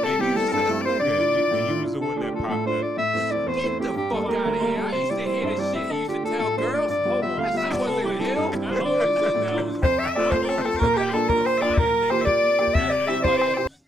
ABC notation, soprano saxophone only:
X:1
M:6/8
L:1/16
Q:3/8=123
K:Dm
V:1 name="Soprano saxophone"
A2 G2 A2 A2 z2 c2 | d8- d2 z2 | A2 G2 A2 A2 c2 d2 | e4 d2 c4 G2 |
G2 A2 B2 B4 A2 | c2 d2 c2 c2 d2 e2 | A2 G2 A2 A2 c2 d2 | d4 e2 f2 e3/2 e/2 d2 |
A2 G2 A2 A2 z2 c2 | d8- d2 z2 | c2 e2 d2 c3/2 B/2 A2 A2 | B2 G2 A2 B2 c2 d2 |
B4 c2 d6 | e2 d2 e3/2 d/2 c2 c2 c2 |]